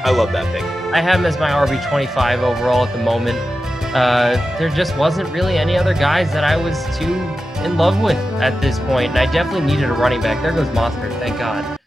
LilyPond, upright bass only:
\new Staff \with { instrumentName = "Upright bass" } { \clef bass \time 6/8 \key c \major \tempo 4. = 112 f,4 f,16 r16 f4. | f,4 f,16 r16 f4. | g,4 g,16 r16 g,4. | c,4 c,16 r16 c4. |
d,4 d,16 r16 d4. | g,,4 g,,16 r16 g,4. | c,4 c,16 r16 c4. | \key g \major g,4. g,4. |
d,4. d,4. | c,4. c,4. | d,4. d,4. | }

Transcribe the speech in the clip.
I love that pick. I have him as my RB 25 overall at the moment. Uh, there just wasn't really any other guys that I was too in love with at this point, and I definitely needed a running back. There goes Mostert, thank God.